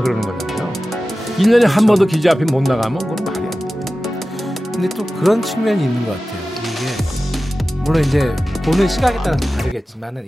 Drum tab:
CC |------------------------------------------------|------------------------------------------------|------------------------------------------------|------------------------------------------------|
HH |x-----x-----x--x--x-----x--x--x-----x-----x-----|x-----x-----x--x--x-----x--x--x-----x-----x-----|x-----x-----x--x--x-----x--x--x-----x-----x-----|x-----x-----x--x--x-----x--x--x-----x-----x-----|
SD |------------------------------------------------|------------------------------------------------|------------------------------------------------|------------------------------------------------|
BD |------------------------------------------------|o-----------o-----------o-----------o-----------|o-----------o-----------o-----------o-----------|o-----------o-----------o-----------o-----------|

CC |------------------------------------------------|x-----------------------------------------------|------------------------------------------------|
HH |------------------------------------------------|x-----x-----x-----x-----x-----x-----x-----x-----|x-----x-----x-----x-----x-----x-----x-----x-----|
SD |------------------------------------o---o---o---|------------o--------------------o--o--o--------|---o-----o--o--o-----o--------------o-----o-----|
BD |------------------------------------------------|o--------------------o-----------------o--------|o--------------------o-----------o--------o-----|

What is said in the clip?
그러는 거잖아요. 1년에 한 그렇죠. 번도 기자 앞에 못 나가면 그건 말이 안 돼요. 근데 또 그런 측면이 있는 것 같아요. 이게 물론 이제 보는 시각에 따라서 다르겠지만은